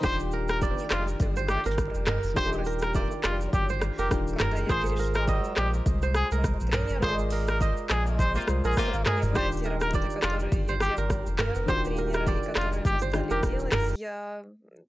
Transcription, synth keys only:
Already playing: A#4
0.01 D#3 D4 F4
0.06 G4
2.34 D#3 D4 F4
2.39 G4
4.10 D#3 D4 F4 G4
4.67 G#3 F4 A#4
4.72 C5
7.00 G#3 F4 A#4
7.05 D5
7.11 D#5
8.47 G#3 F4 A#4 C5
9.33 D#3 D4 F4
9.38 G4
11.66 D#3 D4 F4
11.71 F#4
11.77 G4
13.13 D#3 D4 F4 G4

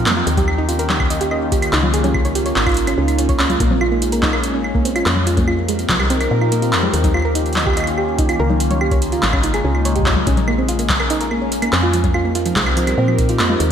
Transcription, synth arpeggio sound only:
0.06 A#3
0.17 F4
0.37 G4
0.58 D#4
0.69 F4
0.79 A#4
0.89 D#4
1.10 D#5
1.21 G4
1.31 D#5
1.52 G4
1.73 D#4
1.83 F4
1.94 G#4
2.04 C#4
2.25 C#5
2.35 G4
2.46 C#5
2.67 F4
2.87 C#4
2.98 C#4
3.19 C#4
3.29 C#5
3.39 C#4
3.50 F4
3.60 A#3
3.71 C4
3.81 F4
3.91 A#3
4.12 A#4
4.23 D#4
4.33 A#4
4.54 C#4
4.75 A#3
4.85 C4
4.96 F4
5.06 A#3
5.27 F4
5.37 A#3
5.48 F4
5.68 G#3
5.89 F3
6.00 G3
6.10 C4
6.21 F3
6.41 F4
6.52 A#3
6.62 F4
6.83 G#3
7.04 D#4
7.14 F4
7.25 A#4
7.35 D#4
7.56 D#5
7.67 G4
7.77 D#5
7.98 G4
8.19 D#4
8.29 F4
8.39 A#4
8.50 D#4
8.71 C#5
8.81 G4
8.92 C#5
9.12 F4
9.33 C#4
9.44 D#4
9.54 G#4
9.64 C#4
9.85 C#5
9.96 G4
10.06 C#5
10.27 C#4
10.48 A#3
10.58 C4
10.69 F4
10.79 A#3
11.00 A#4
11.10 D#4
11.21 A#4
11.31 A#3
11.41 C#4
11.62 A#3
11.73 C4
11.83 F4
11.94 F3
12.14 F4
12.25 A#3
12.35 F4
12.46 F3
12.56 G#3
12.77 F3
12.87 G3
12.98 C4
13.08 F3
13.29 F4
13.39 A#3
13.50 F4
13.60 D#4

